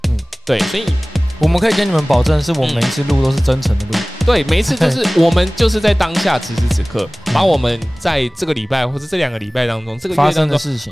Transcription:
\new DrumStaff \with { instrumentName = "Drums" } \drummode { \time 4/4 \tempo 4 = 108 <hh bd>16 hh16 hh16 hh16 <hc hh sn>16 hh16 <hh bd>16 hh16 <hh bd>16 hh16 <hh bd>16 hh16 <hc hh sn>16 hh16 hh16 <hh bd>16 | <hh bd>16 hh16 hh16 hh16 <hc hh sn>16 hh16 <hh bd>16 hh16 <hh bd>16 hh16 <hh bd>16 hh16 <hc hh sn>16 hh16 <hh bd>16 hh16 | <hh bd>16 hh16 hh16 hh16 <hc hh sn>16 hh16 <hh bd>16 hh16 <hh bd>16 hh16 <hh bd>16 hh16 <hc hh sn>16 hh16 hh16 <hh bd>16 | <hh bd>16 hh16 hh16 hh16 <hc hh sn>16 hh16 <hh bd>16 hh16 <hh bd>16 hh16 <hh bd>16 hh16 <hc hh sn>16 hh16 <hh bd>16 <hh bd>16 | }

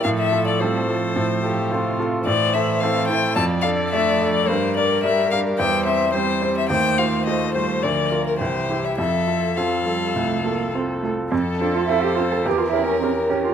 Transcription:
<<
  \new Staff \with { instrumentName = "Violin" } { \time 4/4 \key f \major \tempo 4 = 107 f''16 e''8 d''16 c''2~ c''8 r8 | d''8 e''8 f''8 g''8 a''8 f''8 e''8. d''16 | c''8 d''8 e''8 f''8 g''8 e''8 c''8. e''16 | g''8 f''8 ees''8 c''8 d''8. bes'16 c''8. e''16 |
e''4 f''2 r4 | a'4 c''4 bes'2 | }
  \new Staff \with { instrumentName = "Violin" } { \time 4/4 \key f \major a'2 a'8 g'8 f'4 | c''2 d''2 | bes'2 c''4 c''4 | c''4 c''4 bes'4 g'4 |
a'4 a'2~ a'8 r8 | a'2 bes'2 | }
  \new Staff \with { instrumentName = "Grand piano" } { \time 4/4 \key f \major a,8 <f' a'>8 <c' f' a'>8 <f' a'>8 a,8 <f' a'>8 <c' f' a'>8 <f' a'>8 | a,8 <e' a'>8 <c' e' a'>8 <e' a'>8 f,8 <d' a'>8 <a d' a'>8 <d' a'>8 | g,8 <d' bes'>8 <g d' bes'>8 <d' bes'>8 e,8 <c' c''>8 <g c' c''>8 <c' c''>8 | ees,8 <f' c''>8 <a f' c''>8 <f' c''>8 d,8 <f' bes'>8 c,8 <e' g'>8 |
f,8 <f' a'>8 <c' f' a'>8 <f' a'>8 c,8 <f' a'>8 <c' f' a'>8 <f' a'>8 | f,8 <c' f' a'>8 <c' f' a'>8 <c' f' a'>8 e,8 <cis' g' bes'>8 <cis' g' bes'>8 <cis' g' bes'>8 | }
  \new Staff \with { instrumentName = "Cello" } { \time 4/4 \key f \major f4 g8 f4. c4 | e2 f2 | g2 g4 g4 | a4 a8 g8 f4 e4 |
f4 f8 g8 a8 bes8 c'8 a8 | c'8 d'16 f'16 e'16 g'16 f'16 a'16 g'16 f'16 e'16 cis'16 c'8 cis'16 f'16 | }
>>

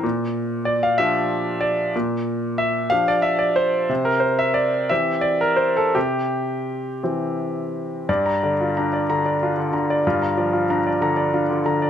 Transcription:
<<
  \new Staff \with { instrumentName = "Grand piano" } { \time 6/8 \key g \dorian \tempo 4. = 61 r4 d''16 f''16 e''4 d''8 | r4 e''8 f''16 d''16 e''16 d''16 c''8~ | c''16 bes'16 c''16 e''16 d''8 e''8 d''16 bes'16 c''16 a'16 | g'4. r4. |
d''16 bes''16 d''16 f'16 bes''16 d''16 bes''16 d''16 f'16 d16 bes''16 d''16 | f'16 bes''16 d''16 f'16 bes''16 d''16 bes''16 d''16 f'16 d16 bes''16 d''16 | }
  \new Staff \with { instrumentName = "Grand piano" } { \clef bass \time 6/8 \key g \dorian bes,4. <f d' g'>4. | bes,4. <f d' g'>4. | c4. <e c' g'>4. | c4. <e c' g'>4. |
g,8 d8 d'8 d8 d'8 d8 | g,8 f8 d'8 d8 d'8 d8 | }
>>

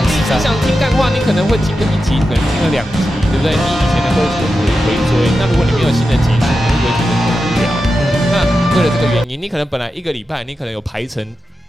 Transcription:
<<
  \new Staff \with { instrumentName = "Lead electric guitar" } { \time 4/4 \key c \minor \tempo 4 = 104 <aes' c''>8 <aes' c''>8 c''4 r2 | r2 <c'' f''>8 <c'' f''>8 <c'' f''>8 <ees' c''>8 | <ees' c''>8 <ees' c''>8 bes'4 r4 <g'' bes''>8 <g'' bes''>8 | <bes' g''>8 <bes' g''>8 d''2. | }
  \new Staff \with { instrumentName = "Tonewheel organ" } { \time 4/4 \key c \minor << { <aes bes'>1 | <c' d''>1 | <ees' bes'>2.~ <ees' bes'>8 <bes c''>8~ | <bes c''>1 | } \\ { ees'1 | g'1~ | g'2.~ g'8 f'8~ | f'1 | } >> }
  \new Staff \with { instrumentName = "Overdriven electric guitar" } { \clef bass \time 4/4 \key c \minor <aes, ees aes>8 <aes, ees>8 <aes, ees>8 <aes, ees>8 <aes, ees>8 <aes, ees>8 <aes, ees>8 <aes, ees>8 | <c, g, c>8 <c, g,>8 <c, g,>8 <c, g,>8 <c, g,>8 <c, g,>8 <c, g,>8 <c, g,>8 | <ees, bes, ees>8 <ees, bes,>8 <ees, bes,>8 <ees, bes,>8 <ees, bes,>8 <ees, bes,>8 <ees, bes,>8 <bes, f bes>8 | <bes, f>8 <bes, f>8 <bes, f>8 <bes, f>8 <bes, f>8 <bes, f>8 <bes, f>8 <bes, f>8 | }
  \new Staff \with { instrumentName = "Overdriven electric guitar" } { \clef bass \time 4/4 \key c \minor <aes, ees aes>8 <aes, ees>8 <aes, ees>8 <aes, ees>8 <aes, ees>8 <aes, ees>8 <aes, ees>8 <aes, ees>8 | <c, g, c>8 <c, g,>8 <c, g,>8 <c, g,>8 <c, g,>8 <c, g,>8 <c, g,>8 <c, g,>8 | <ees, bes, ees>8 <ees, bes,>8 <ees, bes,>8 <ees, bes,>8 <ees, bes,>8 <ees, bes,>8 <ees, bes,>8 <bes, f bes>8 | <bes, f>8 <bes, f>8 <bes, f>8 <bes, f>8 <bes, f>8 <bes, f>8 <bes, f>8 <bes, f>8 | }
  \new Staff \with { instrumentName = "Fingered electric bass" } { \clef bass \time 4/4 \key c \minor aes,,8 aes,,8 aes,,8 aes,,8 aes,8 aes,,8 aes,,8 aes,,8 | c,,4 c,,8 c,,8 c,,8 c,,8 c,,8 c,,8 | ees,,8 ees,,8 ees,,8 ees,,8 ees,8 ees,,8 ees,,8 bes,,8 | bes,,4 bes,,8 bes,,8 bes,,8 bes,,8 bes,,8 bes,,8 | }
  \new DrumStaff \with { instrumentName = "Drums" } \drummode { \time 4/4 <cymc bd>8 cymc8 <cymc sn>8 <cymc bd>8 cymc8 <cymc bd>8 sn8 bd16 tomfh16 | <cymc bd>8 cymc8 <cymc sn>8 <cymc bd>8 cymc8 <cymc bd>8 <cymc sn>8 cymc8 | <cymc bd>8 cymc8 <cymc sn>8 <cymc bd>8 cymc8 <cymc bd>8 <cymc sn>8 <cymc bd>8 | cymc8 cymc8 <cymc sn>8 <cymc bd>8 cymc8 <cymc bd>8 <cymc sn>8 cymc8 | }
>>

